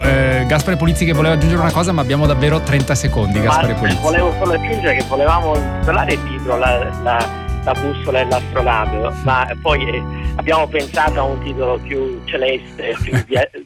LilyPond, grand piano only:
\new Staff \with { instrumentName = "Grand piano" } { \time 4/4 \key b \minor \tempo 4 = 109 << { r1 | r1 | r2. <d' d''>8. <e' e''>16 | <fis' fis''>4 <g' g''>4 <g' g''>8. <a' a''>8. <g' g''>8 |
<fis' fis''>2. r4 | r1 | } \\ { <d b d' fis' b' d''>4. r8 <b cis' d' fis' b' cis''>4. r8 | <a, c' d' fis' a' c''>4. r8 <c' d' fis' a' c'' d''>4. <g, d b d' g' b' d''>8~ | <g, d b d' g' b' d''>4 r4 <cis fis a a' cis''>4. r8 | <g e'>4. r2 r8 |
r4. <b d' fis'>2~ <b d' fis'>8 | <b,, b d' fis' b'>1 | } >> }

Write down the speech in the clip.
eh, Gaspare Polizzi che voleva aggiungere una cosa, ma abbiamo davvero 30 secondi. Gaspare Polizzi. Volevo solo aggiungere che volevamo intitolare il libro la, la la bussola e l'astrolabio, ma poi eh, abbiamo pensato a un titolo più celeste, più via-